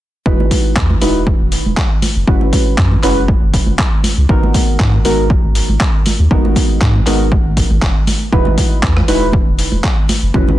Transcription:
0.26 analog synth bass E1, synth stab G#3 D#4 E4 F#4 B4, kick
0.40 high conga
0.51 kick, open hi-hat
0.76 analog synth bass E2, kick, clap
0.90 high conga
1.02 analog synth bass E1, synth stab G#3 D#4 E4 F#4 B4, open hi-hat
1.27 kick, high conga
1.40 analog synth bass E1
1.52 open hi-hat
1.66 analog synth bass E1, high conga
1.77 kick, clap
2.02 open hi-hat, high conga
2.16 analog synth bass F#1
2.28 analog synth bass F#1, synth stab G#3 C#4 E4 F#4 B4, kick
2.41 high conga
2.53 kick, open hi-hat
2.78 analog synth bass F#2, kick, clap
2.92 high conga
3.03 analog synth bass F#1, synth stab G#3 C#4 E4 F#4 B4, clap, open hi-hat
3.28 kick, high conga
3.42 analog synth bass F#1
3.54 kick, open hi-hat
3.66 analog synth bass F#1, high conga
3.79 kick, clap
4.04 open hi-hat, high conga
4.18 analog synth bass C#2
4.29 analog synth bass G#1, synth stab G#3 B3 D#4 F#4 A#4, kick
4.43 high conga
4.54 kick, open hi-hat
4.80 analog synth bass G#2, kick, clap
4.93 high conga
5.05 analog synth bass G#1, synth stab G#3 B3 D#4 F#4 A#4, open hi-hat
5.30 kick, high conga
5.44 analog synth bass G#1
5.55 open hi-hat
5.69 analog synth bass G#1, high conga
5.80 kick, clap
6.06 open hi-hat, high conga
6.19 analog synth bass D#2
6.31 analog synth bass G#1, synth stab G#3 B3 D#4 F#4 A#4, kick
6.45 high conga
6.56 kick, open hi-hat
6.81 analog synth bass G#2, kick, clap
6.95 high conga
7.07 analog synth bass G#1, synth stab G#3 B3 D#4 F#4 A#4, clap, open hi-hat
7.32 kick, high conga
7.45 analog synth bass G#1
7.57 kick, open hi-hat
7.70 analog synth bass G#1, high conga
7.82 analog synth bass F#1, kick, clap
8.07 open hi-hat, high conga
8.33 analog synth bass E1, synth stab G#3 D#4 E4 F#4 B4, kick, low conga
8.45 high conga, low conga
8.58 kick, open hi-hat
8.83 analog synth bass E2, kick, clap
8.97 cross-stick, high conga
9.08 analog synth bass E1, synth stab G#3 D#4 E4 F#4 B4, open hi-hat
9.32 kick, high conga
9.47 analog synth bass E1
9.59 open hi-hat
9.72 analog synth bass E1, high conga
9.84 kick, clap
10.09 open hi-hat, high conga
10.23 analog synth bass F#1
10.34 analog synth bass F#1, synth stab G#3 C#4 E4 F#4 B4, kick, low conga
10.48 high conga, low conga

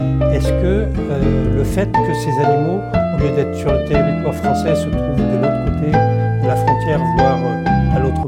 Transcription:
Already playing: upright bass C2, nylon-string guitar C4 D#4 A#4, felt piano D#5
0.21 felt piano D5
0.45 nylon-string guitar D#4 A#4 D5, felt piano C5
0.94 upright bass F2, nylon-string guitar F3 A3 D#4 G4
1.20 upright bass F1, nylon-string guitar A3 D#4 G4
1.45 upright bass G1
1.69 upright bass A1
1.94 upright bass A#1, nylon-string guitar A#3 D4 A4 C5, felt piano A5
2.44 nylon-string guitar D4 A4 C5, felt piano F5
2.94 upright bass F2, nylon-string guitar F3, felt piano E5
3.18 upright bass F2, nylon-string guitar D4 A4 C5
3.68 upright bass D2, felt piano D5
3.93 upright bass E2, nylon-string guitar E3 G#3 D4 F4, felt piano E5
4.43 nylon-string guitar G#3 D4 F4, felt piano F5
4.68 felt piano D5
4.93 upright bass B1, nylon-string guitar B2
5.17 upright bass B1, nylon-string guitar G#3 D4 F4
5.43 felt piano E5
5.67 upright bass E2
5.92 upright bass A1, nylon-string guitar A3 C4 G4 B4, felt piano G5
6.42 nylon-string guitar C4 G4 B4
6.67 felt piano A5
6.92 upright bass E2, nylon-string guitar E3
7.17 upright bass E2, nylon-string guitar C4 G4 B4, felt piano G5
7.66 upright bass C2, nylon-string guitar G3 C#4 F4, felt piano G5
7.91 upright bass D#2, nylon-string guitar D#3

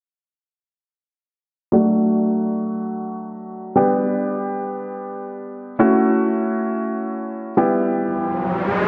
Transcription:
1.72 grand piano F#3 A3 D4 F#4
3.76 grand piano G3 B3 D4 G4
5.79 grand piano A3 C#4 E4 F#4
7.57 grand piano G3 B3 E4 G4
7.83 riser

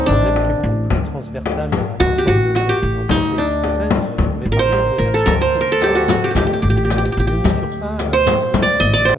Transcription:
Already playing: upright bass D2, qanun A#3 C4 D#4
0.06 upright bass A1, qanun D4
0.36 frame drum
0.63 upright bass A1
0.90 upright bass D2, frame drum
1.46 frame drum
1.72 frame drum
2.00 upright bass D2, qanun F#4, frame drum
2.18 qanun G4
2.27 upright bass A1, qanun F#4
2.55 qanun F#4, frame drum
2.69 qanun G4
2.83 upright bass A1
3.09 upright bass D2, qanun D#4, frame drum
3.38 qanun D4
3.64 frame drum
3.90 frame drum
4.18 upright bass D2, frame drum
4.45 upright bass A1
4.52 qanun A#4
4.59 qanun C5
4.72 frame drum
4.98 upright bass A1, qanun A#4
5.14 qanun A4
5.26 upright bass D2, qanun A#4, riq, frame drum
5.41 qanun C5
5.54 riq
5.61 qanun A#4
5.72 qanun A4
5.81 qanun G4, riq, frame drum
5.95 qanun F#4
6.08 qanun F#4, riq, frame drum
6.24 qanun G4
6.31 qanun G4
6.35 upright bass D2, qanun G4, riq, frame drum
6.47 qanun G4
6.53 qanun G4
6.62 upright bass A1, qanun G4
6.70 qanun G4
6.77 qanun G4
6.85 qanun G4
6.90 qanun G4, riq, frame drum
6.98 qanun G4
7.05 qanun G4
7.12 qanun G4
7.17 upright bass A1, qanun G4
7.27 qanun G4
7.44 upright bass D2, riq, frame drum
7.72 riq
7.99 riq, frame drum
8.13 qanun C5
8.27 riq, frame drum
8.54 upright bass D2, riq, frame drum
8.62 qanun D5
8.80 upright bass A1, qanun D#5
8.93 qanun D5
9.05 qanun C5, riq, frame drum

